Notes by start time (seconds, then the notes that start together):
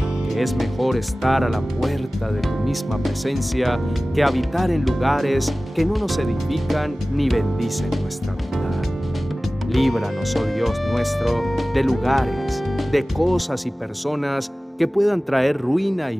0.00 G1 D3 G3 C4 F4 A4
0.30 muted fretless electric bass stroke, hi-hat pedal, ride
0.47 G1, snare, high conga
0.60 snare, ride
0.78 snare
0.91 G1, hi-hat pedal, ride, high conga, low conga
1.07 muted fretless electric bass stroke, kick
1.22 F1 D3 G3 C4 F4 G4, ride
1.39 high conga
1.53 hi-hat pedal, ride
1.69 F1, ride
1.82 snare, ride
2.13 G1, hi-hat pedal, ride, low conga
2.31 high conga
2.43 G1 D3 G3 C4 F4 C5, kick, ride
2.75 muted fretless electric bass stroke, snare, hi-hat pedal, ride
2.91 G1, ride, high conga
3.05 snare, ride
3.22 snare
3.35 G1, hi-hat pedal, ride, high conga, low conga
3.52 muted fretless electric bass stroke, kick
3.64 F1 D3 G3 C4 F4 A#4, ride
3.83 high conga
3.96 kick, hi-hat pedal, ride
4.11 F1
4.26 snare, ride
4.43 kick
4.56 G1, hi-hat pedal, ride, low conga
4.74 high conga
4.87 G1 D3 G3 C4 F4 C5, kick, ride
5.18 muted fretless electric bass stroke, snare, hi-hat pedal, ride
5.34 G1, high conga
5.48 snare, ride
5.65 snare
5.79 G1, hi-hat pedal, ride, low conga
5.95 muted fretless electric bass stroke, kick, snare
6.09 F1 D3 G3 C4 F4 C5, ride
6.27 high conga
6.40 hi-hat pedal, ride
6.55 F1, snare, ride
6.70 snare, ride
6.99 G1, hi-hat pedal, ride, low conga
7.17 high conga
7.30 G1 D3 G3 C4 F4 A4, kick, ride
7.61 muted fretless electric bass stroke, snare, hi-hat pedal, ride
7.77 G1, snare, ride, high conga
7.92 snare, ride
8.22 G1, hi-hat pedal, ride, high conga, low conga
8.39 muted fretless electric bass stroke, kick, snare
8.52 F1 D3 G3 C4 F4 A4, ride
8.70 snare, high conga
8.84 kick, hi-hat pedal, ride
9.00 F1, snare
9.14 snare
9.31 high tom
9.44 G1, hi-hat pedal, mid tom, low conga
9.61 floor tom, high conga
9.74 G1 D3 G3 C4 F4 A#4, kick, crash
10.04 muted fretless electric bass stroke, hi-hat pedal, ride
10.08 C5
10.22 G1, ride, high conga
10.35 snare, ride
10.53 muted fretless electric bass stroke
10.66 F1 D5, kick, snare, hi-hat pedal, ride, low conga
10.83 high conga
10.95 G1, ride
11.26 D3 G3 C4 F4 A#4, kick, hi-hat pedal, ride
11.31 A#4
11.44 G1, high conga
11.58 snare, ride
11.75 kick
11.87 G1 D3 G3 C4 F4 A#4, hi-hat pedal, ride, low conga
11.91 G4
11.96 A4
12.05 G4, ride, high conga
12.17 G1 D3 G3 C4 F4 A#4, kick, ride
12.48 muted fretless electric bass stroke, kick, hi-hat pedal, ride
12.65 G1, ride, high conga
12.78 snare, ride
12.97 muted fretless electric bass stroke
13.09 F1, kick, hi-hat pedal, ride, low conga
13.26 snare, ride, high conga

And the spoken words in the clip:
que es mejor estar a la puerta de tu misma presencia que habitar en lugares que no nos edifican ni bendicen nuestra vida. Líbranos, oh Dios nuestro, de lugares, de cosas y personas que puedan traer ruina y